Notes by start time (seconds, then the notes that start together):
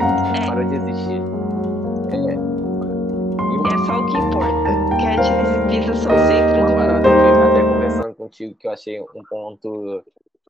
0.00 F#2 F5 F#5 A#5
0.30 A#3
0.54 F#3
0.81 A#3
1.06 F#3
1.33 G#3
1.56 F#3
1.84 A#3
2.13 C#3
2.36 A#3
2.63 F#3
2.88 A#3
3.13 F#3
3.39 G#3 C6
3.65 F#3 D6
3.89 A#3 C6
4.15 D#2 A5
4.41 A#3 A#5
4.65 G3 A5
4.91 A#3 G5
5.18 G3 A#4 C5 F5
5.40 A3
5.65 G3
5.87 A#3
6.10 D#2 G4 A#4 D#5
6.36 A#3
6.58 G3
6.82 A#3
7.04 G3 D#4 G4 C5
7.32 A3
7.57 G3
7.83 A#3